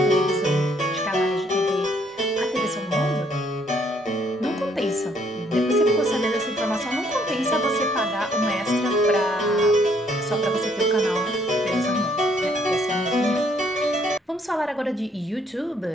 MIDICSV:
0, 0, Header, 1, 2, 480
1, 0, Start_track
1, 0, Key_signature, 2, "major"
1, 0, Tempo, 696056
1, 69, Time_signature, 4, 2, 24, 8
1, 1510, Tempo, 737101
1, 3909, Key_signature, 3, "major"
1, 3910, Tempo, 700117
1, 9601, End_track
2, 0, Start_track
2, 0, Title_t, "Harpsichord"
2, 0, Program_c, 0, 6
2, 0, Note_on_c, 0, 66, 89
2, 70, Note_on_c, 0, 54, 70
2, 74, Note_off_c, 0, 66, 0
2, 74, Note_on_c, 0, 67, 87
2, 190, Note_off_c, 0, 67, 0
2, 195, Note_on_c, 0, 69, 88
2, 240, Note_off_c, 0, 54, 0
2, 306, Note_on_c, 0, 71, 95
2, 308, Note_on_c, 0, 50, 65
2, 309, Note_off_c, 0, 69, 0
2, 477, Note_off_c, 0, 50, 0
2, 543, Note_off_c, 0, 71, 0
2, 545, Note_on_c, 0, 52, 60
2, 550, Note_on_c, 0, 73, 93
2, 665, Note_off_c, 0, 73, 0
2, 670, Note_on_c, 0, 74, 79
2, 716, Note_off_c, 0, 52, 0
2, 780, Note_on_c, 0, 54, 53
2, 786, Note_off_c, 0, 74, 0
2, 786, Note_on_c, 0, 76, 81
2, 955, Note_off_c, 0, 54, 0
2, 990, Note_off_c, 0, 76, 0
2, 1030, Note_on_c, 0, 55, 63
2, 1038, Note_on_c, 0, 74, 92
2, 1152, Note_off_c, 0, 74, 0
2, 1156, Note_on_c, 0, 73, 81
2, 1269, Note_on_c, 0, 71, 81
2, 1272, Note_off_c, 0, 73, 0
2, 1378, Note_off_c, 0, 55, 0
2, 1503, Note_on_c, 0, 57, 65
2, 1510, Note_on_c, 0, 69, 86
2, 1511, Note_off_c, 0, 71, 0
2, 1623, Note_on_c, 0, 71, 70
2, 1626, Note_off_c, 0, 69, 0
2, 1674, Note_off_c, 0, 57, 0
2, 1742, Note_off_c, 0, 71, 0
2, 1748, Note_on_c, 0, 73, 78
2, 1749, Note_on_c, 0, 52, 60
2, 1921, Note_off_c, 0, 52, 0
2, 1977, Note_off_c, 0, 73, 0
2, 1980, Note_on_c, 0, 50, 58
2, 1984, Note_on_c, 0, 73, 83
2, 2159, Note_off_c, 0, 50, 0
2, 2237, Note_on_c, 0, 49, 57
2, 2411, Note_off_c, 0, 49, 0
2, 2475, Note_off_c, 0, 73, 0
2, 2480, Note_on_c, 0, 47, 55
2, 2485, Note_on_c, 0, 74, 63
2, 2653, Note_off_c, 0, 47, 0
2, 2727, Note_on_c, 0, 45, 53
2, 2897, Note_off_c, 0, 45, 0
2, 2969, Note_on_c, 0, 42, 59
2, 3138, Note_off_c, 0, 42, 0
2, 3206, Note_on_c, 0, 43, 53
2, 3373, Note_off_c, 0, 43, 0
2, 3441, Note_on_c, 0, 45, 59
2, 3611, Note_off_c, 0, 45, 0
2, 3674, Note_on_c, 0, 47, 51
2, 3678, Note_off_c, 0, 74, 0
2, 3796, Note_on_c, 0, 68, 60
2, 3844, Note_off_c, 0, 47, 0
2, 3901, Note_on_c, 0, 45, 61
2, 3906, Note_on_c, 0, 69, 67
2, 3911, Note_off_c, 0, 68, 0
2, 4029, Note_off_c, 0, 69, 0
2, 4035, Note_on_c, 0, 71, 74
2, 4062, Note_off_c, 0, 45, 0
2, 4068, Note_on_c, 0, 57, 47
2, 4152, Note_on_c, 0, 73, 87
2, 4154, Note_off_c, 0, 71, 0
2, 4228, Note_on_c, 0, 61, 42
2, 4239, Note_off_c, 0, 57, 0
2, 4269, Note_on_c, 0, 76, 73
2, 4273, Note_off_c, 0, 73, 0
2, 4387, Note_on_c, 0, 64, 49
2, 4388, Note_on_c, 0, 74, 84
2, 4391, Note_off_c, 0, 76, 0
2, 4399, Note_off_c, 0, 61, 0
2, 4500, Note_on_c, 0, 76, 72
2, 4511, Note_off_c, 0, 74, 0
2, 4544, Note_on_c, 0, 61, 41
2, 4559, Note_off_c, 0, 64, 0
2, 4619, Note_on_c, 0, 78, 84
2, 4628, Note_off_c, 0, 76, 0
2, 4705, Note_on_c, 0, 64, 36
2, 4718, Note_off_c, 0, 61, 0
2, 4748, Note_off_c, 0, 78, 0
2, 4757, Note_on_c, 0, 74, 82
2, 4866, Note_on_c, 0, 52, 43
2, 4870, Note_on_c, 0, 76, 84
2, 4877, Note_off_c, 0, 74, 0
2, 4879, Note_off_c, 0, 64, 0
2, 4991, Note_on_c, 0, 74, 82
2, 4993, Note_off_c, 0, 76, 0
2, 5033, Note_on_c, 0, 57, 45
2, 5039, Note_off_c, 0, 52, 0
2, 5113, Note_off_c, 0, 74, 0
2, 5113, Note_on_c, 0, 73, 81
2, 5186, Note_on_c, 0, 61, 42
2, 5200, Note_off_c, 0, 57, 0
2, 5229, Note_on_c, 0, 74, 83
2, 5233, Note_off_c, 0, 73, 0
2, 5343, Note_on_c, 0, 64, 47
2, 5350, Note_off_c, 0, 74, 0
2, 5350, Note_on_c, 0, 76, 100
2, 5356, Note_off_c, 0, 61, 0
2, 5505, Note_on_c, 0, 61, 45
2, 5514, Note_off_c, 0, 64, 0
2, 5581, Note_on_c, 0, 74, 89
2, 5590, Note_off_c, 0, 76, 0
2, 5657, Note_on_c, 0, 64, 46
2, 5676, Note_off_c, 0, 61, 0
2, 5706, Note_off_c, 0, 74, 0
2, 5708, Note_on_c, 0, 73, 79
2, 5822, Note_on_c, 0, 47, 63
2, 5825, Note_off_c, 0, 64, 0
2, 5826, Note_on_c, 0, 71, 93
2, 5831, Note_off_c, 0, 73, 0
2, 5950, Note_off_c, 0, 71, 0
2, 5952, Note_on_c, 0, 73, 74
2, 5984, Note_off_c, 0, 47, 0
2, 5988, Note_on_c, 0, 56, 40
2, 6075, Note_off_c, 0, 73, 0
2, 6080, Note_on_c, 0, 74, 84
2, 6153, Note_on_c, 0, 64, 52
2, 6162, Note_off_c, 0, 56, 0
2, 6321, Note_on_c, 0, 56, 51
2, 6325, Note_off_c, 0, 64, 0
2, 6442, Note_off_c, 0, 74, 0
2, 6451, Note_on_c, 0, 73, 82
2, 6474, Note_on_c, 0, 68, 46
2, 6489, Note_off_c, 0, 56, 0
2, 6556, Note_on_c, 0, 71, 76
2, 6566, Note_off_c, 0, 73, 0
2, 6634, Note_on_c, 0, 64, 43
2, 6645, Note_off_c, 0, 68, 0
2, 6763, Note_off_c, 0, 71, 0
2, 6792, Note_on_c, 0, 49, 60
2, 6794, Note_on_c, 0, 69, 97
2, 6797, Note_off_c, 0, 64, 0
2, 6952, Note_off_c, 0, 49, 0
2, 6952, Note_on_c, 0, 57, 51
2, 7033, Note_on_c, 0, 73, 86
2, 7039, Note_off_c, 0, 69, 0
2, 7112, Note_on_c, 0, 64, 46
2, 7126, Note_off_c, 0, 57, 0
2, 7158, Note_off_c, 0, 73, 0
2, 7170, Note_on_c, 0, 71, 81
2, 7283, Note_on_c, 0, 57, 62
2, 7286, Note_off_c, 0, 64, 0
2, 7286, Note_on_c, 0, 69, 93
2, 7287, Note_off_c, 0, 71, 0
2, 7405, Note_off_c, 0, 69, 0
2, 7412, Note_on_c, 0, 71, 73
2, 7447, Note_on_c, 0, 64, 48
2, 7451, Note_off_c, 0, 57, 0
2, 7527, Note_off_c, 0, 71, 0
2, 7530, Note_on_c, 0, 73, 95
2, 7603, Note_on_c, 0, 57, 53
2, 7612, Note_off_c, 0, 64, 0
2, 7645, Note_off_c, 0, 73, 0
2, 7653, Note_on_c, 0, 69, 80
2, 7754, Note_on_c, 0, 47, 63
2, 7760, Note_on_c, 0, 71, 87
2, 7762, Note_off_c, 0, 57, 0
2, 7767, Note_off_c, 0, 69, 0
2, 7880, Note_off_c, 0, 71, 0
2, 7883, Note_on_c, 0, 73, 90
2, 7912, Note_off_c, 0, 47, 0
2, 7915, Note_on_c, 0, 59, 51
2, 8001, Note_off_c, 0, 73, 0
2, 8002, Note_on_c, 0, 74, 97
2, 8073, Note_on_c, 0, 62, 48
2, 8085, Note_off_c, 0, 59, 0
2, 8232, Note_on_c, 0, 66, 57
2, 8237, Note_on_c, 0, 76, 101
2, 8241, Note_off_c, 0, 74, 0
2, 8245, Note_off_c, 0, 62, 0
2, 8360, Note_off_c, 0, 76, 0
2, 8364, Note_on_c, 0, 78, 88
2, 8396, Note_on_c, 0, 62, 50
2, 8406, Note_off_c, 0, 66, 0
2, 8485, Note_off_c, 0, 78, 0
2, 8487, Note_on_c, 0, 80, 94
2, 8554, Note_on_c, 0, 66, 48
2, 8569, Note_off_c, 0, 62, 0
2, 8607, Note_off_c, 0, 80, 0
2, 8607, Note_on_c, 0, 76, 100
2, 8718, Note_on_c, 0, 54, 60
2, 8724, Note_on_c, 0, 78, 108
2, 8726, Note_off_c, 0, 76, 0
2, 8728, Note_off_c, 0, 66, 0
2, 8833, Note_on_c, 0, 76, 101
2, 8844, Note_off_c, 0, 78, 0
2, 8872, Note_on_c, 0, 59, 55
2, 8889, Note_off_c, 0, 54, 0
2, 8957, Note_off_c, 0, 76, 0
2, 8957, Note_on_c, 0, 74, 94
2, 9040, Note_on_c, 0, 62, 50
2, 9044, Note_off_c, 0, 59, 0
2, 9196, Note_off_c, 0, 74, 0
2, 9198, Note_on_c, 0, 66, 64
2, 9198, Note_on_c, 0, 78, 106
2, 9206, Note_off_c, 0, 62, 0
2, 9316, Note_off_c, 0, 78, 0
2, 9316, Note_on_c, 0, 74, 96
2, 9354, Note_on_c, 0, 62, 52
2, 9364, Note_off_c, 0, 66, 0
2, 9434, Note_off_c, 0, 74, 0
2, 9434, Note_on_c, 0, 76, 102
2, 9507, Note_on_c, 0, 66, 58
2, 9520, Note_off_c, 0, 62, 0
2, 9549, Note_on_c, 0, 74, 95
2, 9552, Note_off_c, 0, 76, 0
2, 9601, Note_off_c, 0, 66, 0
2, 9601, Note_off_c, 0, 74, 0
2, 9601, End_track
0, 0, End_of_file